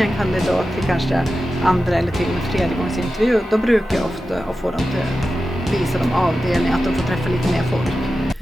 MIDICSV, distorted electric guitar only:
0, 0, Header, 1, 2, 480
1, 0, Start_track
1, 0, Tempo, 879765
1, 1171, Time_signature, 4, 2, 24, 8
1, 4542, End_track
2, 0, Start_track
2, 0, Title_t, "Distorted electric guitar"
2, 0, Program_c, 0, 30
2, 0, Note_on_c, 0, 35, 94
2, 0, Note_on_c, 0, 42, 92
2, 0, Note_on_c, 0, 47, 99
2, 443, Note_off_c, 0, 35, 0
2, 445, Note_off_c, 0, 42, 0
2, 446, Note_off_c, 0, 47, 0
2, 446, Note_on_c, 0, 36, 87
2, 451, Note_on_c, 0, 43, 109
2, 454, Note_on_c, 0, 48, 105
2, 681, Note_off_c, 0, 36, 0
2, 684, Note_off_c, 0, 43, 0
2, 685, Note_off_c, 0, 48, 0
2, 687, Note_on_c, 0, 41, 97
2, 691, Note_on_c, 0, 48, 93
2, 695, Note_on_c, 0, 53, 101
2, 922, Note_off_c, 0, 41, 0
2, 924, Note_off_c, 0, 48, 0
2, 926, Note_off_c, 0, 53, 0
2, 926, Note_on_c, 0, 35, 72
2, 928, Note_on_c, 0, 42, 74
2, 1121, Note_off_c, 0, 35, 0
2, 1122, Note_off_c, 0, 42, 0
2, 1162, Note_on_c, 0, 35, 93
2, 1166, Note_on_c, 0, 42, 106
2, 1169, Note_on_c, 0, 47, 118
2, 1399, Note_off_c, 0, 35, 0
2, 1402, Note_off_c, 0, 42, 0
2, 1403, Note_off_c, 0, 47, 0
2, 1405, Note_on_c, 0, 36, 97
2, 1409, Note_on_c, 0, 43, 102
2, 1412, Note_on_c, 0, 48, 107
2, 1641, Note_off_c, 0, 36, 0
2, 1643, Note_off_c, 0, 43, 0
2, 1644, Note_off_c, 0, 48, 0
2, 2610, Note_on_c, 0, 36, 95
2, 2614, Note_on_c, 0, 43, 103
2, 2617, Note_on_c, 0, 48, 105
2, 2844, Note_off_c, 0, 36, 0
2, 2845, Note_off_c, 0, 43, 0
2, 2847, Note_off_c, 0, 48, 0
2, 2851, Note_on_c, 0, 41, 90
2, 2856, Note_on_c, 0, 48, 93
2, 2858, Note_on_c, 0, 53, 110
2, 3084, Note_off_c, 0, 41, 0
2, 3086, Note_off_c, 0, 48, 0
2, 3087, Note_off_c, 0, 53, 0
2, 3093, Note_on_c, 0, 35, 102
2, 3097, Note_on_c, 0, 42, 103
2, 3099, Note_on_c, 0, 47, 114
2, 3564, Note_off_c, 0, 35, 0
2, 3566, Note_off_c, 0, 42, 0
2, 3567, Note_off_c, 0, 47, 0
2, 3575, Note_on_c, 0, 36, 93
2, 3578, Note_on_c, 0, 43, 98
2, 3581, Note_on_c, 0, 48, 103
2, 3805, Note_off_c, 0, 36, 0
2, 3807, Note_off_c, 0, 43, 0
2, 3808, Note_off_c, 0, 48, 0
2, 3814, Note_on_c, 0, 35, 92
2, 3817, Note_on_c, 0, 42, 103
2, 3819, Note_on_c, 0, 47, 111
2, 4284, Note_off_c, 0, 35, 0
2, 4286, Note_off_c, 0, 42, 0
2, 4287, Note_off_c, 0, 47, 0
2, 4292, Note_on_c, 0, 36, 99
2, 4294, Note_on_c, 0, 43, 107
2, 4297, Note_on_c, 0, 48, 103
2, 4523, Note_off_c, 0, 36, 0
2, 4524, Note_off_c, 0, 43, 0
2, 4526, Note_off_c, 0, 48, 0
2, 4542, End_track
0, 0, End_of_file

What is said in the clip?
en kandidat till kanske andra eller till och med tredje gångs intervju, då brukar jag ofta att få dem till visa dem avdelning, att de får träffa lite mer folk.